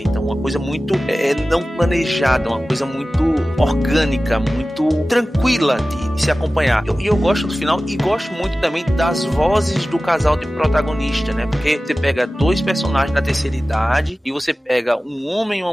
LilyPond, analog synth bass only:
\new Staff \with { instrumentName = "Analog synth bass" } { \clef bass \time 4/4 \key a \major \tempo 4 = 68 cis,4~ cis,16 r16 gis,,16 r8. e,,16 e,16 r8 e,16 e,16 | a,,4~ a,,16 r16 e,16 r8. d,16 d,8. a,,8 | cis,4~ cis,16 r16 gis,,16 r8. e,,16 e,16 r8 e,16 e,16 | a,,4~ a,,16 r16 e,16 r8. d,16 d,4~ d,16 | }